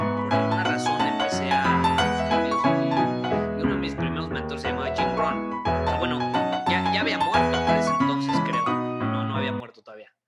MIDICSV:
0, 0, Header, 1, 2, 480
1, 0, Start_track
1, 0, Key_signature, 4, "major"
1, 0, Tempo, 333890
1, 929, Time_signature, 4, 2, 24, 8
1, 13804, End_track
2, 0, Start_track
2, 0, Title_t, "Upright piano"
2, 0, Program_c, 0, 0
2, 0, Note_on_c, 0, 44, 65
2, 0, Note_on_c, 0, 76, 55
2, 0, Note_on_c, 0, 80, 69
2, 0, Note_on_c, 0, 85, 82
2, 5, Note_on_c, 0, 59, 72
2, 241, Note_off_c, 0, 76, 0
2, 242, Note_off_c, 0, 80, 0
2, 244, Note_on_c, 0, 83, 67
2, 266, Note_off_c, 0, 85, 0
2, 362, Note_off_c, 0, 44, 0
2, 374, Note_off_c, 0, 59, 0
2, 441, Note_off_c, 0, 83, 0
2, 443, Note_on_c, 0, 80, 92
2, 446, Note_on_c, 0, 45, 73
2, 460, Note_on_c, 0, 71, 72
2, 460, Note_on_c, 0, 76, 71
2, 465, Note_on_c, 0, 61, 72
2, 723, Note_off_c, 0, 71, 0
2, 723, Note_off_c, 0, 76, 0
2, 734, Note_off_c, 0, 80, 0
2, 739, Note_on_c, 0, 81, 91
2, 831, Note_off_c, 0, 45, 0
2, 842, Note_off_c, 0, 61, 0
2, 928, Note_on_c, 0, 47, 69
2, 929, Note_off_c, 0, 81, 0
2, 935, Note_on_c, 0, 78, 92
2, 958, Note_on_c, 0, 63, 57
2, 1174, Control_c, 0, 64, 127
2, 1214, Note_off_c, 0, 63, 0
2, 1221, Note_off_c, 0, 78, 0
2, 1235, Note_on_c, 0, 80, 101
2, 1336, Note_off_c, 0, 47, 0
2, 1417, Note_off_c, 0, 80, 0
2, 1426, Note_on_c, 0, 57, 52
2, 1428, Control_c, 0, 64, 0
2, 1429, Note_on_c, 0, 81, 103
2, 1431, Note_on_c, 0, 61, 55
2, 1433, Note_on_c, 0, 75, 77
2, 1434, Note_on_c, 0, 78, 73
2, 1444, Note_on_c, 0, 63, 63
2, 1685, Note_off_c, 0, 57, 0
2, 1689, Note_off_c, 0, 61, 0
2, 1691, Note_off_c, 0, 75, 0
2, 1691, Note_off_c, 0, 78, 0
2, 1699, Note_off_c, 0, 63, 0
2, 1708, Note_off_c, 0, 81, 0
2, 1719, Note_on_c, 0, 78, 92
2, 1731, Note_on_c, 0, 75, 65
2, 1741, Note_on_c, 0, 73, 69
2, 1895, Note_on_c, 0, 42, 73
2, 2162, Note_off_c, 0, 75, 0
2, 2168, Note_off_c, 0, 73, 0
2, 2170, Note_on_c, 0, 80, 107
2, 2189, Note_off_c, 0, 78, 0
2, 2301, Note_off_c, 0, 42, 0
2, 2364, Note_on_c, 0, 83, 105
2, 2366, Note_off_c, 0, 80, 0
2, 2369, Note_on_c, 0, 29, 85
2, 2369, Note_on_c, 0, 41, 91
2, 2645, Note_on_c, 0, 81, 119
2, 2656, Note_off_c, 0, 83, 0
2, 2753, Note_off_c, 0, 41, 0
2, 2754, Note_off_c, 0, 29, 0
2, 2843, Note_off_c, 0, 81, 0
2, 2848, Note_on_c, 0, 78, 117
2, 2858, Note_on_c, 0, 40, 85
2, 2875, Note_on_c, 0, 71, 78
2, 2892, Note_on_c, 0, 56, 60
2, 3103, Control_c, 0, 64, 127
2, 3132, Note_off_c, 0, 71, 0
2, 3138, Note_off_c, 0, 78, 0
2, 3145, Note_off_c, 0, 56, 0
2, 3146, Note_on_c, 0, 76, 72
2, 3263, Note_off_c, 0, 40, 0
2, 3314, Note_off_c, 0, 76, 0
2, 3319, Note_on_c, 0, 80, 99
2, 3323, Note_on_c, 0, 59, 52
2, 3327, Note_on_c, 0, 56, 58
2, 3335, Note_on_c, 0, 71, 82
2, 3336, Note_on_c, 0, 76, 80
2, 3338, Note_on_c, 0, 64, 59
2, 3346, Control_c, 0, 64, 0
2, 3590, Note_off_c, 0, 59, 0
2, 3592, Note_off_c, 0, 56, 0
2, 3600, Note_off_c, 0, 64, 0
2, 3602, Note_off_c, 0, 71, 0
2, 3602, Note_off_c, 0, 76, 0
2, 3614, Note_off_c, 0, 80, 0
2, 3614, Note_on_c, 0, 85, 101
2, 3712, Note_off_c, 0, 85, 0
2, 3715, Note_on_c, 0, 83, 67
2, 3793, Note_on_c, 0, 80, 88
2, 3799, Note_on_c, 0, 49, 89
2, 3803, Note_on_c, 0, 73, 74
2, 3804, Note_on_c, 0, 59, 59
2, 3806, Note_on_c, 0, 52, 47
2, 3811, Note_off_c, 0, 83, 0
2, 3813, Note_on_c, 0, 76, 63
2, 3816, Note_on_c, 0, 64, 59
2, 4070, Note_off_c, 0, 59, 0
2, 4071, Note_off_c, 0, 52, 0
2, 4071, Control_c, 0, 64, 127
2, 4089, Note_off_c, 0, 64, 0
2, 4164, Note_off_c, 0, 73, 0
2, 4170, Note_off_c, 0, 76, 0
2, 4186, Note_off_c, 0, 80, 0
2, 4188, Note_on_c, 0, 81, 80
2, 4212, Note_off_c, 0, 49, 0
2, 4264, Note_on_c, 0, 80, 90
2, 4272, Note_on_c, 0, 54, 49
2, 4276, Note_on_c, 0, 47, 78
2, 4287, Note_off_c, 0, 81, 0
2, 4287, Note_on_c, 0, 59, 43
2, 4291, Note_on_c, 0, 63, 57
2, 4302, Control_c, 0, 64, 0
2, 4531, Control_c, 0, 64, 127
2, 4541, Note_off_c, 0, 54, 0
2, 4552, Note_off_c, 0, 59, 0
2, 4568, Note_off_c, 0, 63, 0
2, 4656, Note_on_c, 0, 78, 67
2, 4662, Note_off_c, 0, 80, 0
2, 4691, Note_off_c, 0, 47, 0
2, 4746, Note_on_c, 0, 76, 56
2, 4758, Note_on_c, 0, 40, 59
2, 4761, Note_off_c, 0, 78, 0
2, 4767, Note_on_c, 0, 71, 48
2, 4769, Note_on_c, 0, 68, 48
2, 4783, Note_on_c, 0, 56, 62
2, 4794, Control_c, 0, 64, 0
2, 5027, Control_c, 0, 64, 127
2, 5148, Note_off_c, 0, 40, 0
2, 5162, Note_off_c, 0, 56, 0
2, 5220, Note_on_c, 0, 49, 61
2, 5229, Note_on_c, 0, 37, 69
2, 5265, Control_c, 0, 64, 0
2, 5592, Note_off_c, 0, 49, 0
2, 5597, Note_off_c, 0, 37, 0
2, 5719, Note_on_c, 0, 52, 54
2, 5725, Note_on_c, 0, 40, 65
2, 6084, Note_off_c, 0, 52, 0
2, 6088, Note_off_c, 0, 40, 0
2, 6191, Note_on_c, 0, 39, 60
2, 6195, Note_on_c, 0, 51, 53
2, 6441, Note_off_c, 0, 71, 0
2, 6442, Note_off_c, 0, 68, 0
2, 6488, Note_off_c, 0, 76, 0
2, 6558, Note_off_c, 0, 39, 0
2, 6561, Note_off_c, 0, 51, 0
2, 6679, Note_on_c, 0, 78, 72
2, 6685, Note_on_c, 0, 28, 55
2, 6690, Note_on_c, 0, 40, 57
2, 6692, Note_on_c, 0, 71, 61
2, 6943, Control_c, 0, 64, 127
2, 6960, Note_off_c, 0, 71, 0
2, 6974, Note_off_c, 0, 78, 0
2, 6979, Note_on_c, 0, 76, 65
2, 7072, Note_off_c, 0, 28, 0
2, 7075, Note_off_c, 0, 40, 0
2, 7155, Note_off_c, 0, 76, 0
2, 7163, Note_on_c, 0, 80, 91
2, 7169, Note_on_c, 0, 35, 68
2, 7177, Note_on_c, 0, 76, 61
2, 7188, Control_c, 0, 64, 0
2, 7188, Note_on_c, 0, 71, 64
2, 7431, Note_off_c, 0, 76, 0
2, 7433, Note_on_c, 0, 85, 76
2, 7438, Note_off_c, 0, 80, 0
2, 7449, Note_off_c, 0, 71, 0
2, 7452, Note_on_c, 0, 76, 62
2, 7460, Note_on_c, 0, 80, 55
2, 7556, Note_off_c, 0, 35, 0
2, 7625, Note_on_c, 0, 56, 44
2, 7628, Note_on_c, 0, 59, 45
2, 7632, Note_on_c, 0, 64, 45
2, 7896, Note_off_c, 0, 56, 0
2, 7898, Note_off_c, 0, 59, 0
2, 7901, Note_off_c, 0, 64, 0
2, 7903, Note_off_c, 0, 76, 0
2, 7907, Note_off_c, 0, 80, 0
2, 7927, Note_off_c, 0, 85, 0
2, 7929, Note_on_c, 0, 83, 68
2, 8126, Note_off_c, 0, 83, 0
2, 8127, Note_on_c, 0, 80, 84
2, 8132, Note_on_c, 0, 40, 69
2, 8138, Note_on_c, 0, 28, 74
2, 8149, Note_on_c, 0, 76, 58
2, 8150, Note_on_c, 0, 71, 66
2, 8410, Note_off_c, 0, 71, 0
2, 8410, Note_off_c, 0, 76, 0
2, 8418, Note_off_c, 0, 80, 0
2, 8432, Note_on_c, 0, 81, 91
2, 8445, Note_on_c, 0, 75, 67
2, 8451, Note_on_c, 0, 78, 62
2, 8516, Note_off_c, 0, 40, 0
2, 8519, Note_off_c, 0, 28, 0
2, 8645, Note_on_c, 0, 47, 72
2, 8855, Control_c, 0, 64, 127
2, 8880, Note_off_c, 0, 75, 0
2, 8883, Note_off_c, 0, 78, 0
2, 8906, Note_off_c, 0, 81, 0
2, 8917, Note_on_c, 0, 80, 84
2, 9039, Note_off_c, 0, 47, 0
2, 9100, Note_off_c, 0, 80, 0
2, 9109, Note_on_c, 0, 81, 95
2, 9110, Note_on_c, 0, 54, 58
2, 9112, Control_c, 0, 64, 0
2, 9115, Note_on_c, 0, 61, 54
2, 9121, Note_on_c, 0, 63, 55
2, 9124, Note_on_c, 0, 78, 75
2, 9125, Note_on_c, 0, 75, 69
2, 9359, Note_off_c, 0, 78, 0
2, 9369, Note_off_c, 0, 54, 0
2, 9372, Note_off_c, 0, 61, 0
2, 9376, Note_off_c, 0, 63, 0
2, 9378, Note_off_c, 0, 75, 0
2, 9381, Note_on_c, 0, 78, 83
2, 9389, Note_off_c, 0, 81, 0
2, 9572, Note_off_c, 0, 78, 0
2, 9581, Note_on_c, 0, 81, 103
2, 9584, Note_on_c, 0, 42, 81
2, 9856, Note_on_c, 0, 80, 95
2, 9865, Note_off_c, 0, 81, 0
2, 9986, Note_off_c, 0, 42, 0
2, 10067, Note_on_c, 0, 54, 57
2, 10069, Note_on_c, 0, 61, 53
2, 10074, Note_on_c, 0, 63, 68
2, 10326, Note_off_c, 0, 54, 0
2, 10328, Note_off_c, 0, 61, 0
2, 10332, Note_off_c, 0, 63, 0
2, 10338, Note_off_c, 0, 80, 0
2, 10357, Note_on_c, 0, 81, 111
2, 10539, Note_off_c, 0, 81, 0
2, 10547, Note_on_c, 0, 40, 88
2, 10548, Note_on_c, 0, 80, 116
2, 10557, Note_on_c, 0, 76, 73
2, 10565, Note_on_c, 0, 71, 81
2, 10785, Control_c, 0, 64, 127
2, 10813, Note_off_c, 0, 76, 0
2, 10817, Note_off_c, 0, 71, 0
2, 10828, Note_off_c, 0, 80, 0
2, 10834, Note_on_c, 0, 78, 92
2, 10948, Note_off_c, 0, 40, 0
2, 11018, Note_off_c, 0, 78, 0
2, 11024, Control_c, 0, 64, 0
2, 11025, Note_on_c, 0, 80, 96
2, 11032, Note_on_c, 0, 52, 54
2, 11038, Note_on_c, 0, 56, 59
2, 11045, Note_on_c, 0, 59, 60
2, 11048, Note_on_c, 0, 71, 78
2, 11048, Note_on_c, 0, 76, 89
2, 11290, Note_off_c, 0, 52, 0
2, 11295, Note_off_c, 0, 56, 0
2, 11299, Note_off_c, 0, 59, 0
2, 11299, Note_off_c, 0, 71, 0
2, 11299, Note_off_c, 0, 76, 0
2, 11306, Note_off_c, 0, 80, 0
2, 11314, Note_on_c, 0, 85, 98
2, 11498, Note_off_c, 0, 85, 0
2, 11500, Note_on_c, 0, 49, 96
2, 11504, Note_on_c, 0, 83, 90
2, 11740, Control_c, 0, 64, 127
2, 11881, Note_off_c, 0, 83, 0
2, 11904, Note_off_c, 0, 49, 0
2, 11912, Note_on_c, 0, 81, 89
2, 11977, Note_on_c, 0, 52, 58
2, 11980, Note_on_c, 0, 83, 94
2, 11985, Note_on_c, 0, 56, 54
2, 11988, Control_c, 0, 64, 0
2, 11988, Note_on_c, 0, 61, 54
2, 11989, Note_off_c, 0, 81, 0
2, 12239, Note_off_c, 0, 52, 0
2, 12245, Note_off_c, 0, 56, 0
2, 12247, Note_off_c, 0, 61, 0
2, 12262, Note_on_c, 0, 85, 93
2, 12264, Note_off_c, 0, 83, 0
2, 12451, Note_off_c, 0, 85, 0
2, 12451, Note_on_c, 0, 47, 66
2, 12453, Note_on_c, 0, 87, 78
2, 12464, Note_on_c, 0, 78, 65
2, 12467, Note_on_c, 0, 83, 64
2, 12476, Note_on_c, 0, 63, 66
2, 12693, Control_c, 0, 64, 127
2, 12834, Note_off_c, 0, 47, 0
2, 12849, Note_off_c, 0, 63, 0
2, 12944, Note_on_c, 0, 45, 75
2, 12950, Control_c, 0, 64, 0
2, 12964, Note_on_c, 0, 61, 64
2, 13322, Note_off_c, 0, 45, 0
2, 13334, Note_off_c, 0, 61, 0
2, 13429, Note_on_c, 0, 44, 61
2, 13453, Note_on_c, 0, 59, 61
2, 13804, Note_off_c, 0, 44, 0
2, 13804, Note_off_c, 0, 59, 0
2, 13804, Note_off_c, 0, 78, 0
2, 13804, Note_off_c, 0, 83, 0
2, 13804, Note_off_c, 0, 87, 0
2, 13804, End_track
0, 0, End_of_file